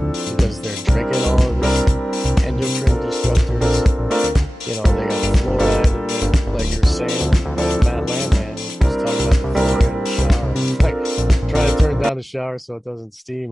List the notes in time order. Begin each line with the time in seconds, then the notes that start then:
Already playing: F3 C4 D4 E4 A4
0.02 D2
0.14 open hi-hat
0.26 G2, closed hi-hat
0.39 G2, kick, snare, closed hi-hat
0.63 open hi-hat
0.76 closed hi-hat
0.87 C2 G3 C4 D4 E4 A#4, kick, closed hi-hat
1.13 open hi-hat
1.26 C2, closed hi-hat
1.38 kick, snare, closed hi-hat
1.50 C2
1.62 C2 G3 C4 D4 E4 A#4, open hi-hat
1.76 closed hi-hat
1.87 C2, kick, closed hi-hat
2.13 open hi-hat
2.24 C2, closed hi-hat
2.37 kick, snare, closed hi-hat
2.49 C2
2.62 C3, open hi-hat
2.75 closed hi-hat
2.86 A#1 C4 D4 F4 A4 A#4, kick, closed hi-hat
3.12 open hi-hat
3.24 A#1, closed hi-hat
3.35 kick, snare, closed hi-hat
3.49 A#1
3.61 A#1 C4 D4 F4 A4 A#4, open hi-hat
3.74 closed hi-hat
3.86 kick, closed hi-hat
3.98 A#1
4.10 A3 C4 D4 F4 A#4, open hi-hat
4.23 D2, closed hi-hat
4.35 D2, kick, snare, closed hi-hat
4.60 open hi-hat
4.73 closed hi-hat
4.84 G1 G3 A#3 D4 F4 A4, kick, closed hi-hat
5.10 open hi-hat
5.23 G1, closed hi-hat
5.34 kick, snare, closed hi-hat
5.47 G1
5.59 G1 G3 A#3 D4 F4 A4, open hi-hat
5.72 closed hi-hat
5.84 G1, kick, closed hi-hat
6.09 open hi-hat
6.21 G1, closed hi-hat
6.34 kick, snare, closed hi-hat
6.47 G1
6.59 D1, open hi-hat
6.72 closed hi-hat
6.82 D2 F3 C4 D4 E4 A4, kick, closed hi-hat
7.08 open hi-hat
7.20 D2, closed hi-hat
7.33 kick, snare, closed hi-hat
7.45 D2
7.57 D2 F3 C4 D4 E4 A4, open hi-hat
7.71 closed hi-hat
7.82 kick, closed hi-hat
7.95 D2
8.07 open hi-hat
8.20 G2, closed hi-hat
8.32 G2, kick, snare, closed hi-hat
8.57 open hi-hat
8.70 closed hi-hat
8.81 C2 G3 C4 D4 E4 A#4, kick, closed hi-hat
9.07 open hi-hat
9.19 C2, closed hi-hat
9.32 kick, snare, closed hi-hat
9.44 C2
9.55 C2 G3 C4 D4 E4 A#4, open hi-hat
9.69 closed hi-hat
9.81 C2, kick, closed hi-hat
10.05 open hi-hat
10.18 C2, closed hi-hat
10.30 kick, snare, closed hi-hat
10.43 C2
10.55 C3, open hi-hat
10.68 closed hi-hat
10.79 A#1 C4 D4 F4 A4 A#4, kick, closed hi-hat
11.05 open hi-hat
11.18 A#1, closed hi-hat
11.30 kick, snare, closed hi-hat
11.42 A#1
11.54 A#1 C4 D4 F4 A4 A#4, open hi-hat
11.67 closed hi-hat
11.80 kick, closed hi-hat
11.92 A#1
12.03 A3 C4 D4 F4 A#4, open hi-hat